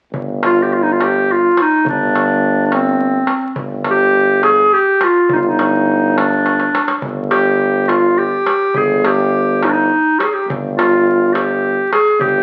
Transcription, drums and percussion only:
0.14 darbuka dum
0.43 darbuka tek
0.72 darbuka ka
1.01 darbuka tek
1.29 darbuka ka
1.57 darbuka tek
1.86 darbuka dum
2.15 darbuka tek
2.44 darbuka ka
2.72 darbuka tek
3.00 darbuka ka
3.27 darbuka tek
3.56 darbuka dum
3.84 darbuka tek
4.13 darbuka ka
4.43 darbuka tek
4.73 darbuka ka
5.01 darbuka tek
5.29 darbuka dum
5.59 darbuka tek
5.87 darbuka ka
6.18 darbuka tek
6.46 darbuka tek
6.60 darbuka ka
6.75 darbuka tek
6.88 darbuka ka
7.02 darbuka dum
7.31 darbuka tek
7.60 darbuka ka
7.89 darbuka tek
8.18 darbuka ka
8.46 darbuka tek
8.74 darbuka dum
9.05 darbuka tek
9.34 darbuka ka
9.63 darbuka tek
9.91 darbuka ka
10.20 darbuka tek
10.50 darbuka dum
10.79 darbuka tek
11.08 darbuka ka
11.35 darbuka tek
11.65 darbuka ka
11.93 darbuka tek
12.21 darbuka dum

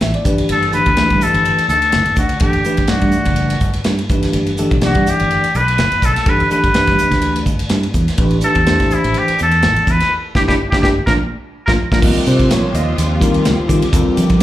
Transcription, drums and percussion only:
0.01 snare, ride
0.14 ride
0.25 kick, hi-hat pedal
0.38 ride
0.49 ride
0.62 ride
0.72 hi-hat pedal
0.86 kick, ride
0.97 snare, ride
1.10 kick, ride
1.21 hi-hat pedal
1.34 ride
1.45 ride
1.58 ride
1.69 hi-hat pedal
1.82 ride
1.92 snare, ride
2.06 ride
2.16 kick, hi-hat pedal
2.29 ride
2.40 kick, ride
2.53 ride
2.64 hi-hat pedal
2.77 kick, ride
2.87 snare, ride
3.01 kick, ride
3.11 hi-hat pedal
3.25 kick, ride
3.36 ride
3.50 ride
3.60 kick, hi-hat pedal
3.73 ride
3.84 snare, ride
3.99 ride
4.09 kick, hi-hat pedal
4.23 snare, ride
4.33 ride
4.46 ride
4.57 hi-hat pedal
4.71 kick, ride
4.81 snare, ride
4.95 kick, ride
5.06 hi-hat pedal
5.20 ride
5.31 ride
5.44 ride
5.54 hi-hat pedal
5.68 ride
5.78 snare, ride
5.92 ride
6.02 kick, hi-hat pedal
6.16 snare, ride
6.26 kick, ride
6.40 ride
6.50 hi-hat pedal
6.64 kick, ride
6.74 snare, ride
6.87 kick, snare, ride
6.98 hi-hat pedal
7.12 kick, snare, ride
7.22 ride
7.36 ride
7.46 kick, hi-hat pedal
7.59 ride
7.69 snare, ride
7.83 ride
7.94 kick, hi-hat pedal
8.08 snare, ride
8.18 kick, ride
8.31 ride
8.41 hi-hat pedal
8.55 kick, ride
8.67 snare, ride
8.80 kick, snare, ride
8.90 hi-hat pedal
9.04 ride
9.14 ride
9.28 ride
9.38 hi-hat pedal
9.51 ride
9.62 snare, ride
9.76 ride
9.87 kick, hi-hat pedal
10.00 snare, ride
10.35 kick, snare
10.49 kick, snare
10.72 kick, snare
10.83 kick, snare
11.07 kick, snare
11.68 kick, snare
11.92 kick, snare
12.02 kick, crash
12.26 hi-hat pedal, ride
12.39 kick, ride
12.51 snare, hi-hat pedal, ride
12.74 hi-hat pedal, ride
12.98 hi-hat pedal, ride
13.21 kick, hi-hat pedal, ride
13.34 ride
13.45 snare, hi-hat pedal, ride
13.69 kick, hi-hat pedal, ride
13.82 ride
13.93 kick, hi-hat pedal, ride
14.17 hi-hat pedal, ride
14.29 kick, ride

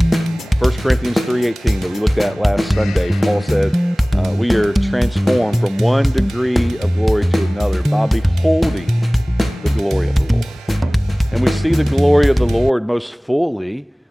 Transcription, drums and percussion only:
0.00 kick, ride
0.12 snare, hi-hat pedal, ride
0.26 ride
0.39 hi-hat pedal
0.52 kick, ride
0.64 kick, hi-hat pedal, ride
0.78 snare, ride
0.90 kick, snare, hi-hat pedal
1.05 snare, ride
1.16 snare, hi-hat pedal, ride
1.30 ride
1.42 hi-hat pedal
1.56 ride
1.67 kick, hi-hat pedal, ride
1.82 snare, ride
1.94 hi-hat pedal
2.07 kick, snare, ride
2.20 snare, hi-hat pedal
2.45 kick, hi-hat pedal
2.59 snare
2.71 kick, crash
2.96 kick, hi-hat pedal, ride
3.11 snare
3.23 snare, ride
3.49 snare, hi-hat pedal, ride
3.63 ride
3.74 ride
3.99 kick, hi-hat pedal, ride
4.12 kick, ride
4.25 ride
4.50 kick, snare, hi-hat pedal, ride
4.64 ride
4.75 kick, ride
5.01 kick, hi-hat pedal, ride
5.15 snare
5.27 snare, ride
5.53 hi-hat pedal, ride
5.66 ride
5.79 ride
6.05 kick, hi-hat pedal, ride
6.18 kick, ride
6.30 ride
6.56 kick, snare, hi-hat pedal, ride
6.70 ride
6.82 ride
7.08 kick, hi-hat pedal, ride
7.21 snare
7.34 snare, ride
7.60 hi-hat pedal, ride
7.73 snare, ride
7.85 ride
8.11 kick, snare, hi-hat pedal, ride
8.25 kick, ride
8.37 ride
8.62 kick, snare, hi-hat pedal, ride
8.77 ride
8.89 ride
9.02 snare
9.14 kick, hi-hat pedal, ride
9.40 snare, ride
9.66 snare, hi-hat pedal, ride
9.79 ride
9.91 ride
10.16 kick, hi-hat pedal, ride
10.29 kick, ride
10.42 ride
10.69 snare, hi-hat pedal
10.82 floor tom
10.94 kick, ride
11.09 snare
11.20 kick, hi-hat pedal, ride
11.35 snare
11.47 snare, ride
11.73 snare, hi-hat pedal, ride
11.86 snare, ride
11.98 ride
12.23 kick, hi-hat pedal, ride
12.37 kick, ride
12.49 ride

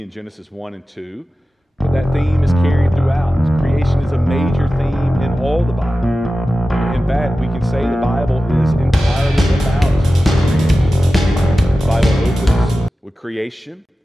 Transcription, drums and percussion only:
8.94 kick, crash
9.16 closed hi-hat
9.38 kick, snare, closed hi-hat
9.60 closed hi-hat
9.82 kick, closed hi-hat
10.04 closed hi-hat
10.15 closed hi-hat
10.25 kick, snare, closed hi-hat
10.37 snare
10.47 closed hi-hat
10.59 closed hi-hat
10.69 kick, closed hi-hat
10.92 closed hi-hat
11.03 closed hi-hat
11.14 kick, snare, closed hi-hat
11.37 closed hi-hat
11.58 kick, closed hi-hat
11.80 closed hi-hat
11.91 closed hi-hat
12.02 kick, snare, closed hi-hat
12.25 closed hi-hat
12.36 closed hi-hat
12.47 kick, closed hi-hat
12.69 closed hi-hat

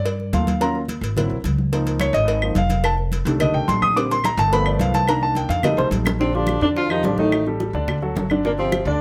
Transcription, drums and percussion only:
0.05 cowbell, high conga
0.20 high conga
0.33 cowbell, high conga
0.47 cowbell, high conga
0.61 cowbell
0.75 high conga
0.88 cowbell, high conga
1.03 cowbell, high conga
1.17 cowbell, high conga, low conga
1.31 high conga
1.44 cowbell, high conga
1.58 high conga
1.73 cowbell
1.86 cowbell, high conga
2.00 cowbell, high conga, claves
2.14 cowbell, high conga
2.27 cowbell, high conga
2.42 high conga, claves
2.55 cowbell, high conga
2.70 cowbell, high conga
2.84 cowbell, claves
2.98 high conga
3.12 cowbell, high conga
3.26 cowbell, high conga
3.40 cowbell, high conga, low conga, claves
3.54 high conga
3.68 cowbell, high conga
3.82 high conga, claves
3.96 cowbell, high conga
4.11 cowbell, high conga
4.24 cowbell, high conga, claves
4.39 cowbell, high conga
4.52 cowbell, high conga
4.66 high conga, claves
4.80 cowbell, high conga
4.94 cowbell, high conga
5.08 cowbell, high conga, claves
5.21 high conga
5.35 cowbell, high conga
5.49 cowbell, high conga
5.63 cowbell, high bongo, high conga, low conga, claves
5.77 low bongo, high conga
5.91 cowbell, high conga
6.05 low bongo, high conga, claves
6.19 high bongo, high conga
6.33 high bongo, high conga
6.47 high bongo, high conga, claves
6.61 high bongo, high conga
6.76 high bongo, high conga
6.89 high conga, claves
7.04 high bongo, low bongo, high conga
7.18 high bongo, high conga
7.32 high bongo, high conga, claves
7.46 high bongo, high conga
7.60 high bongo, high conga
7.74 high bongo, high conga
7.88 high bongo, high conga, low conga, claves
8.02 high conga
8.16 high bongo, low bongo, high conga
8.30 high bongo, high conga, claves
8.45 high bongo, high conga
8.58 high bongo, high conga
8.72 high bongo, high conga, claves
8.86 high bongo, high conga

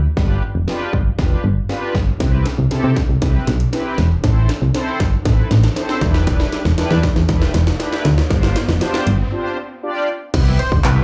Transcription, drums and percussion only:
0.17 kick, snare
0.68 snare
0.93 kick
1.19 kick, snare
1.69 snare
1.95 kick, snare
2.20 kick, snare, closed hi-hat
2.46 snare, closed hi-hat
2.71 snare, closed hi-hat
2.96 kick, snare, closed hi-hat
3.22 kick, snare, closed hi-hat
3.47 snare, closed hi-hat
3.60 closed hi-hat
3.73 snare, closed hi-hat
3.98 snare, closed hi-hat
4.24 kick, snare, closed hi-hat
4.49 snare, closed hi-hat
4.75 snare, closed hi-hat
5.00 kick, snare, closed hi-hat
5.25 kick, snare, closed hi-hat
5.51 snare, closed hi-hat
5.64 snare, closed hi-hat
5.76 snare, closed hi-hat
5.89 snare
6.01 kick, snare, closed hi-hat
6.14 snare
6.27 kick, snare, closed hi-hat
6.40 snare
6.52 snare, closed hi-hat
6.65 snare
6.78 snare, closed hi-hat
6.91 snare
7.03 kick, snare, closed hi-hat
7.16 snare
7.29 kick, snare, closed hi-hat
7.42 snare
7.54 snare, closed hi-hat
7.67 snare, closed hi-hat
7.80 snare, closed hi-hat
7.92 snare
8.05 snare, closed hi-hat
8.18 snare
8.30 kick, snare, closed hi-hat
8.43 snare
8.56 snare, closed hi-hat
8.69 snare
8.81 snare, closed hi-hat
8.94 snare
9.07 closed hi-hat
10.34 kick, closed hi-hat, crash
10.59 closed hi-hat
10.72 kick
10.84 clap, closed hi-hat

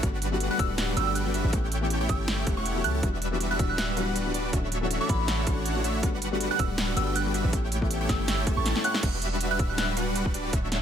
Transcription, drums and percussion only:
0.03 kick, closed hi-hat
0.22 closed hi-hat
0.40 closed hi-hat
0.59 kick, closed hi-hat
0.78 snare, closed hi-hat
0.97 closed hi-hat
1.15 closed hi-hat
1.34 closed hi-hat
1.53 kick, closed hi-hat
1.72 closed hi-hat
1.90 closed hi-hat
2.09 kick, closed hi-hat
2.28 snare, closed hi-hat
2.47 kick, closed hi-hat
2.66 closed hi-hat
2.84 closed hi-hat
3.03 kick, closed hi-hat
3.22 closed hi-hat
3.41 closed hi-hat
3.59 kick, closed hi-hat
3.78 snare, closed hi-hat
3.97 closed hi-hat
4.16 closed hi-hat
4.34 closed hi-hat
4.53 kick, closed hi-hat
4.72 closed hi-hat
4.91 closed hi-hat
5.09 kick, closed hi-hat
5.28 snare, closed hi-hat
5.47 kick, closed hi-hat
5.66 closed hi-hat
5.84 closed hi-hat
6.03 kick, closed hi-hat
6.22 closed hi-hat
6.41 closed hi-hat
6.59 kick, closed hi-hat
6.78 snare, closed hi-hat
6.97 closed hi-hat
7.16 closed hi-hat
7.34 closed hi-hat
7.53 kick, closed hi-hat
7.72 closed hi-hat
7.82 kick
7.91 closed hi-hat
8.09 kick, snare, closed hi-hat
8.28 snare, closed hi-hat
8.47 kick, closed hi-hat
8.66 snare, closed hi-hat
8.76 snare
8.84 closed hi-hat
8.94 snare
9.03 kick, closed hi-hat, crash
9.22 closed hi-hat
9.41 closed hi-hat
9.59 kick, closed hi-hat
9.78 snare, closed hi-hat
9.97 closed hi-hat
10.15 closed hi-hat
10.26 kick
10.34 closed hi-hat
10.53 kick, closed hi-hat
10.72 snare, closed hi-hat

